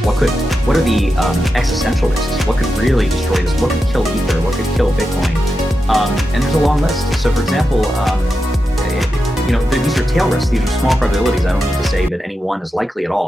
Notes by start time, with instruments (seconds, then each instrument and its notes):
0.04 analog synth bass D#1, string section D#3 A#3 C#4 F#4, supersaw synth A#3 C#4 D#4 F#4 C#5, synth pluck C#5, kick, closed hi-hat, crash, cabasa
0.16 closed hi-hat, cabasa
0.27 analog synth bass D#1, supersaw synth A#3 C#4 D#4 F#4 D#5, synth pluck D#5, open hi-hat, high woodblock
0.39 closed hi-hat, cabasa
0.51 analog synth bass D#1, supersaw synth A#3 D#4, synth pluck C#5, kick, clap, closed hi-hat, cabasa
0.63 closed hi-hat, cabasa
0.75 open hi-hat, high woodblock
0.87 closed hi-hat, cabasa
0.98 kick, closed hi-hat, cabasa
1.10 closed hi-hat, cabasa
1.22 analog synth bass D#1, supersaw synth A#3 C#4 D#4 F#4 A#4, synth pluck A#4, open hi-hat
1.34 closed hi-hat, cabasa
1.45 kick, clap, closed hi-hat, cabasa
1.57 analog synth bass D#1, supersaw synth A#3 C#4 D#4 F#4 A#4, synth pluck A#4, closed hi-hat, cabasa, high woodblock
1.69 open hi-hat
1.81 analog synth bass D#1, supersaw synth A#3 C#4 D#4 F#4 C#5, synth pluck C#5, closed hi-hat, cabasa
1.93 supersaw synth A#3 C#4 D#4 F#4 C#5, synth pluck C#5, kick, closed hi-hat, cabasa
2.05 closed hi-hat, cabasa
2.16 analog synth bass D#1, supersaw synth A#3 C#4 D#4 F#4 D#5, synth pluck D#5, open hi-hat, high woodblock
2.28 closed hi-hat, cabasa
2.40 analog synth bass D#1, supersaw synth C#4 D#4 F#4 C#5, synth pluck C#5, kick, clap, closed hi-hat, cabasa
2.52 closed hi-hat, cabasa
2.64 open hi-hat, high woodblock
2.75 closed hi-hat, cabasa
2.87 kick, closed hi-hat, cabasa
2.99 clap, closed hi-hat, cabasa
3.11 analog synth bass D#1, supersaw synth A#3 C#4 D#4 F#4 A#4, synth pluck A#4, open hi-hat
3.23 closed hi-hat, cabasa
3.34 kick, clap, closed hi-hat, cabasa
3.46 analog synth bass D#2, supersaw synth A#3 C#4 D#4 F#4 A#4, synth pluck A#4, closed hi-hat, cabasa
3.58 open hi-hat
3.70 analog synth bass D#1, supersaw synth A#3 C#4 D#4 F#4 C#5, synth pluck C#5, closed hi-hat, cabasa, high woodblock
3.82 analog synth bass F#1, string section F#3 G#4 A#4, supersaw synth A#3 C#4 F#4 G#4 C#5, synth pluck C#5, kick, closed hi-hat, cabasa
3.94 closed hi-hat, cabasa
4.05 analog synth bass F#1, supersaw synth A#3 C#4 F#4 G#4 D#5, synth pluck D#5, open hi-hat, high woodblock
4.17 closed hi-hat, cabasa
4.29 supersaw synth A#3 C#4 G#4 C#5, synth pluck C#5, kick, clap, closed hi-hat, cabasa
4.41 closed hi-hat, cabasa
4.53 open hi-hat, high woodblock
4.64 closed hi-hat, cabasa
4.76 kick, closed hi-hat, cabasa
4.88 closed hi-hat, cabasa
5.00 analog synth bass F#1, supersaw synth A#3 C#4 F#4 G#4 A#4, synth pluck A#4, open hi-hat
5.12 closed hi-hat, cabasa
5.23 kick, clap, closed hi-hat, cabasa
5.35 analog synth bass F#1, supersaw synth A#3 C#4 F#4 G#4 A#4, synth pluck A#4, closed hi-hat, cabasa, high woodblock
5.47 open hi-hat
5.59 analog synth bass F#1, supersaw synth A#3 C#4 F#4 G#4 C#5, synth pluck C#5, closed hi-hat, cabasa
5.71 synth pluck C#5, kick, closed hi-hat, cabasa
5.83 closed hi-hat, cabasa
5.94 analog synth bass F#1, supersaw synth A#3 C#4 F#4 G#4 D#5, synth pluck D#5, open hi-hat, high woodblock
6.06 closed hi-hat, cabasa
6.18 analog synth bass F#1, supersaw synth C#4, synth pluck C#5, kick, clap, closed hi-hat, cabasa
6.30 closed hi-hat, cabasa
6.42 open hi-hat, high woodblock
6.53 closed hi-hat, cabasa
6.65 kick, closed hi-hat, cabasa
6.77 clap, closed hi-hat, cabasa
6.89 analog synth bass F#1, supersaw synth A#3 C#4 F#4 G#4 A#4, synth pluck A#4, open hi-hat
7.01 closed hi-hat, cabasa
7.12 kick, clap, closed hi-hat, cabasa
7.24 analog synth bass F#1, supersaw synth A#3 C#4 F#4 G#4 A#4, synth pluck A#4, closed hi-hat, cabasa
7.36 open hi-hat
7.48 analog synth bass F#2, supersaw synth A#3 C#4 F#4 G#4 C#5, synth pluck C#5, closed hi-hat, cabasa, high woodblock
7.59 analog synth bass B1, string section B3 D#4 F#4, supersaw synth D#4 F#4 B4, synth pluck B4, kick, closed hi-hat, cabasa
7.72 closed hi-hat, cabasa
7.83 analog synth bass B1, supersaw synth D#4 F#4 C#5, synth pluck C#5, open hi-hat, high woodblock
7.95 closed hi-hat, cabasa
8.07 analog synth bass B1, supersaw synth F#4 B4, synth pluck B4, kick, clap, closed hi-hat, cabasa
8.19 closed hi-hat, cabasa
8.31 open hi-hat, high woodblock
8.42 closed hi-hat, cabasa
8.54 kick, closed hi-hat, cabasa
8.66 closed hi-hat, cabasa
8.78 analog synth bass B1, supersaw synth D#4 F#4 G#4, synth pluck G#4, open hi-hat
8.90 closed hi-hat, cabasa
9.01 kick, clap, closed hi-hat, cabasa
9.13 analog synth bass B1, supersaw synth D#4 F#4 G#4, synth pluck G#4, closed hi-hat, cabasa, high woodblock
9.25 open hi-hat
9.37 analog synth bass B1, supersaw synth D#4 F#4 B4, synth pluck B4, closed hi-hat, cabasa
9.49 analog synth bass B1, synth pluck B4, string section F5, kick, closed hi-hat, cabasa
9.60 closed hi-hat, cabasa
9.72 analog synth bass B1, supersaw synth D#4 F#4 C#5, synth pluck C#5, open hi-hat, high woodblock
9.84 closed hi-hat, cabasa
9.96 supersaw synth D#4 F#4 B4, synth pluck B4, kick, clap, closed hi-hat, cabasa
10.08 closed hi-hat, cabasa
10.20 open hi-hat, high woodblock
10.31 closed hi-hat, cabasa
10.43 kick, closed hi-hat, cabasa
10.55 clap, closed hi-hat, cabasa
10.67 analog synth bass B1, supersaw synth D#4 F#4 G#4, synth pluck G#4, open hi-hat
10.79 closed hi-hat, cabasa
10.90 kick, clap, closed hi-hat, cabasa
11.02 analog synth bass B1, supersaw synth D#4 F#4 G#4, synth pluck G#4, closed hi-hat, cabasa
11.14 open hi-hat
11.26 analog synth bass B1, supersaw synth D#4 F#4 B4, synth pluck B4, closed hi-hat, cabasa, high woodblock
11.37 string section C#3 C#4 G#4, supersaw synth G#4 C#5, synth pluck C#5, kick, closed hi-hat, cabasa
11.49 closed hi-hat, cabasa
11.61 analog synth bass C#2, supersaw synth F4 G#4 D#5, synth pluck D#5, open hi-hat, high woodblock
11.73 closed hi-hat, cabasa
11.85 supersaw synth F4 G#4 C#5, synth pluck C#5, kick, clap, closed hi-hat, cabasa
11.97 closed hi-hat, cabasa